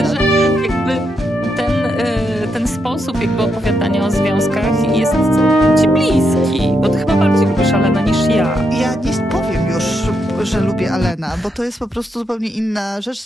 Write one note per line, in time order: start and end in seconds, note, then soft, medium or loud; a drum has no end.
0.00 0.12 D2 medium
0.00 0.16 D4 medium
0.07 snare medium
0.18 0.61 D#2 medium
0.18 0.71 G4 loud
0.18 0.54 D5 loud
0.18 concert bass drum medium
0.18 snare medium
0.43 0.52 D#3 medium
0.43 0.53 G3 medium
0.43 0.52 C4 medium
0.43 0.53 C4 medium
0.43 0.53 D#4 medium
0.43 snare soft
0.56 0.69 C5 medium
0.56 snare soft
0.68 1.10 F2 medium
0.68 1.18 F4 medium
0.68 1.03 A4 medium
0.68 concert bass drum medium
0.68 snare medium
0.92 1.01 D#3 medium
0.92 1.02 F3 medium
0.92 1.02 C4 medium
0.92 1.02 D#4 medium
0.92 snare soft
1.07 1.19 G4 medium
1.18 1.59 A#1 medium
1.18 2.87 D4 medium
1.18 2.61 D5 medium
1.18 concert bass drum medium
1.18 snare medium
1.42 1.51 F3 medium
1.42 1.51 F3 soft
1.42 1.51 A#3 medium
1.42 1.52 A#3 medium
1.42 1.52 D4 medium
1.42 snare medium
1.55 snare soft
1.67 2.08 F2 medium
1.67 concert bass drum medium
1.67 snare medium
1.92 2.00 F3 soft
1.92 2.01 F3 soft
1.92 2.00 A#3 soft
1.92 2.01 A#3 soft
1.92 2.01 D4 soft
2.04 snare soft
2.16 2.57 A#1 medium
2.16 concert bass drum medium
2.16 snare medium
2.41 2.50 F3 soft
2.41 2.50 A#3 soft
2.41 2.50 D4 soft
2.65 3.07 F2 medium
2.65 3.00 A3 medium
2.65 3.00 A4 medium
2.65 concert bass drum medium
2.65 snare medium
2.90 2.99 F3 soft
2.90 2.99 F3 medium
2.90 2.99 A#3 soft
2.90 2.99 A#3 medium
2.90 2.99 D4 soft
3.02 3.14 C4 medium
3.02 3.15 C5 medium
3.13 3.56 A#1 medium
3.13 3.48 A#3 medium
3.13 3.49 A#4 medium
3.13 concert bass drum medium
3.13 snare medium
3.13 crash soft
3.39 3.48 F4 medium
3.39 3.48 A#4 medium
3.39 3.48 D5 medium
3.39 snare medium
3.50 3.57 A3 medium
3.50 3.56 A4 medium
3.50 snare medium
3.63 4.05 F2 medium
3.63 4.15 F3 medium
3.63 3.87 A#3 medium
3.63 3.86 A#4 medium
3.63 concert bass drum medium
3.63 snare medium
3.88 4.11 A#3 medium
3.88 3.97 F4 medium
3.88 4.11 A#4 medium
3.88 3.97 A#4 medium
3.88 3.98 D5 medium
4.01 snare soft
4.12 4.54 G1 medium
4.12 4.61 G3 medium
4.12 4.50 D4 loud
4.12 4.47 D5 medium
4.12 concert bass drum medium
4.12 snare medium
4.37 4.46 G4 medium
4.37 4.46 A#4 medium
4.37 4.46 D5 medium
4.37 snare medium
4.50 4.62 C4 medium
4.50 4.55 C5 medium
4.50 snare medium
4.61 5.04 D2 medium
4.61 5.12 D3 medium
4.61 4.97 A#3 medium
4.61 4.97 A#4 medium
4.61 concert bass drum medium
4.61 snare medium
4.87 4.96 G4 medium
4.87 4.96 A#4 medium
4.87 4.96 D5 medium
4.87 snare medium
4.99 5.12 D4 loud
4.99 5.10 D5 medium
5.11 5.49 C2 medium
5.11 6.09 D#3 medium
5.11 6.56 D#4 loud
5.11 6.55 D#5 loud
5.11 concert bass drum medium
5.11 snare medium
5.36 5.45 G4 medium
5.36 5.45 A#4 medium
5.36 5.45 C5 medium
5.36 snare medium
5.49 snare medium
5.61 6.02 G1 medium
5.61 concert bass drum medium
5.61 snare medium
5.86 5.94 G4 medium
5.86 5.94 A#4 medium
5.86 5.94 C5 medium
5.98 snare medium
6.09 6.51 F2 medium
6.09 6.55 C3 medium
6.09 concert bass drum medium
6.09 snare medium
6.34 6.43 F4 medium
6.34 6.43 A4 medium
6.34 6.43 C5 medium
6.34 snare medium
6.47 snare medium
6.59 7.00 C2 medium
6.59 7.05 D3 medium
6.59 concert bass drum medium
6.59 snare medium
6.83 6.92 F4 medium
6.83 6.92 A4 medium
6.83 6.92 C5 medium
6.83 snare medium
7.08 7.49 G2 loud
7.08 7.54 D3 medium
7.08 7.42 D4 loud
7.08 7.42 D5 loud
7.08 concert bass drum medium
7.08 snare medium
7.08 crash soft
7.33 7.42 G4 medium
7.33 7.42 A#4 medium
7.33 snare medium
7.45 7.51 A#3 loud
7.45 7.57 A#4 medium
7.45 snare soft
7.57 7.98 D2 medium
7.57 8.07 F3 medium
7.57 7.92 C4 loud
7.57 7.91 C5 medium
7.57 concert bass drum medium
7.57 snare medium
7.82 7.91 G4 medium
7.82 7.91 A#4 medium
7.94 8.00 D4 medium
7.94 8.05 D5 medium
7.94 snare soft
8.06 8.47 D#2 medium
8.06 9.04 D#3 medium
8.06 8.41 D#4 loud
8.06 8.41 D#5 medium
8.06 concert bass drum medium
8.06 snare medium
8.31 8.40 G4 medium
8.31 8.40 A#4 medium
8.31 8.40 C5 medium
8.31 snare medium
8.43 8.55 C4 medium
8.43 8.55 C5 medium
8.43 snare medium
8.55 8.96 D#2 medium
8.55 8.92 A#3 medium
8.55 8.89 A#4 medium
8.55 concert bass drum medium
8.55 snare medium
8.80 8.89 G4 medium
8.80 8.89 A#4 medium
8.80 8.89 C5 medium
8.80 snare soft
8.91 8.98 G3 medium
8.91 8.97 G4 medium
9.04 9.46 F2 medium
9.04 10.73 C3 medium
9.04 10.48 A3 medium
9.04 10.48 A4 medium
9.04 concert bass drum medium
9.04 snare medium
9.29 9.38 F4 medium
9.29 9.38 A4 medium
9.29 9.38 C5 medium
9.29 snare medium
9.42 snare medium
9.54 9.95 C2 medium
9.54 concert bass drum medium
9.54 snare medium
9.78 9.87 F4 medium
9.78 9.87 A4 medium
9.78 9.87 C5 soft
9.91 snare soft
10.03 10.44 F2 medium
10.03 concert bass drum medium
10.03 snare medium
10.28 10.37 F4 soft
10.28 10.37 A4 soft
10.28 10.37 C5 medium
10.51 10.93 C2 medium
10.51 10.86 A3 medium
10.51 10.86 A4 medium
10.51 concert bass drum medium
10.51 snare medium
10.77 10.86 F4 medium
10.77 10.85 A4 medium
10.77 10.86 C5 medium
10.89 11.00 C4 medium
10.89 10.94 C5 medium
11.00 11.14 A#1 medium
11.00 11.14 A#3 medium
11.00 11.14 C4 medium
11.00 11.14 A#4 medium
11.00 concert bass drum medium
11.00 snare medium
11.00 crash soft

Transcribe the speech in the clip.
Myślę, że jakby ten, y, ten sposób jakby opowiadania o związkach jest ci bliski, bo ty chyba bardziej lubisz Alena niż ja. Ja nie powiem już, że lubię Alena, bo to jest po prostu zupełnie inna rzecz.